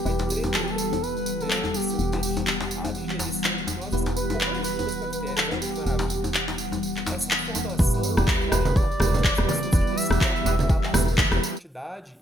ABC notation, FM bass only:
X:1
M:4/4
L:1/16
Q:"Swing 16ths" 1/4=124
K:Em
V:1 name="FM bass" clef=bass
E,,,16 | E,,,16 | E,,,16 | E,,,16 |
E,,, z2 E,,, z2 E,,,3 z E,,,3 E,,, z2 | E,,, z2 E,,, z2 E,,,3 z E,,,3 E,,, z2 |]